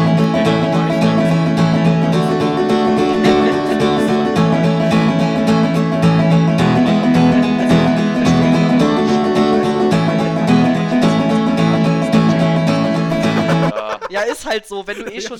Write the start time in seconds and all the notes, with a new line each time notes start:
0.06 A3 C#4 E4
0.17 E3 A3 C#4 E4
0.34 A3 C#4 E4
0.45 A2 E3 A3 C#4 E4
0.61 A3 C#4 E4
0.72 E3 A3 C#4 E4
0.90 A3 C#4 E4
1.01 A2 E3 A3 C#4 E4
1.18 A3 C#4 E4
1.29 E3 A3 C#4 E4
1.46 A3 C#4 E4
1.57 A2 E3 A3 C#4 E4
1.73 A3 C#4 E4
1.84 E3 A3 C#4 E4
2.02 A3 C#4 E4
2.12 D3 A3 D4 F#4
2.29 A3 D4 F#4
2.40 D3 A3 D4 F#4
2.57 A3 D4 F#4
2.69 D3 A3 D4 F#4
2.85 A3 D4 F#4
2.97 D3 A3 D4 F#4
3.13 A3 D4 F#4
3.24 D3 A3 D4 F#4
3.41 A3 D4 F#4
3.52 D3 A3 D4 F#4
3.69 A3 D4 F#4
3.80 D3 A3 D4 F#4
3.96 A3 D4 F#4
4.07 D3 A3 D4 F#4
4.25 A3 D4 F#4
4.36 A2 E3 A3 C#4 E4
4.52 A3 C#4 E4
4.63 E3 A3 C#4 E4
4.80 A3 C#4 E4
4.91 A2 E3 A3 C#4 E4
5.08 A3 C#4 E4
5.19 E3 A3 C#4 E4
5.36 A3 C#4 E4
5.47 A2 E3 A3 C#4 E4
5.63 A3 C#4 E4
5.74 E3 A3 C#4 E4
5.92 A3 C#4 E4
6.02 A2 E3 A3 C#4 E4
6.19 A3 C#4 E4
6.30 E3 A3 C#4 E4
6.47 A3 C#4 E4
6.58 E2 B2 E3 G#3 B3 E4
6.75 E3 G#3 B3 E4
6.86 E3 G#3 B3 E4
7.03 E3 G#3 B3 E4
7.14 E2 B2 E3 G#3 B3 E4
7.31 E3 G#3 B3 E4
7.42 E3 G#3 B3 E4
7.59 E3 G#3 B3 E4
7.69 E2 B2 E3 G#3 B3 E4
7.86 E3 G#3 B3 E4
7.96 E3 G#3 B3 E4
8.14 E3 G#3 B3 E4
8.25 E2 B2 E3 G#3 B3 E4
8.41 E3 G#3 B3 E4
8.52 E3 G#3 B3 E4
8.69 E3 G#3 B3 E4
8.79 D3 A3 D4 F#4
8.96 A3 D4 F#4
9.07 D3 A3 D4 F#4
9.24 A3 D4 F#4
9.35 D3 A3 D4 F#4
9.52 A3 D4 F#4
9.63 D3 A3 D4 F#4
9.80 A3 D4 F#4
9.91 A2 E3 A3 C#4 E4
10.08 A3 C#4 E4
10.18 E3 A3 C#4 E4
10.36 A3 C#4 E4
10.47 E2 B2 E3 G#3 B3 E4
10.64 E3 G#3 B3 E4
10.74 E3 G#3 B3 E4
10.91 E3 G#3 B3 E4
11.02 A2 E3 A3 C#4 E4
11.18 A3 C#4 E4
11.29 E3 A3 C#4 E4
11.46 A3 C#4 E4
11.57 A2 E3 A3 C#4 E4
11.73 A3 C#4 E4
11.84 E3 A3 C#4 E4
12.02 A3 C#4 E4
12.12 A2 E3 A3 C#4 E4
12.29 A3 C#4 E4
12.39 E3 A3 C#4 E4
12.56 A3 C#4 E4
12.67 A2 E3 A3 C#4 E4
12.84 A3 C#4 E4
12.94 E3 A3 C#4 E4
13.11 A3 C#4 E4
13.22 A2 E3 A3 C#4 E4
13.39 A3 C#4 E4
13.50 E3 A3 C#4 E4
13.66 A3 C#4 E4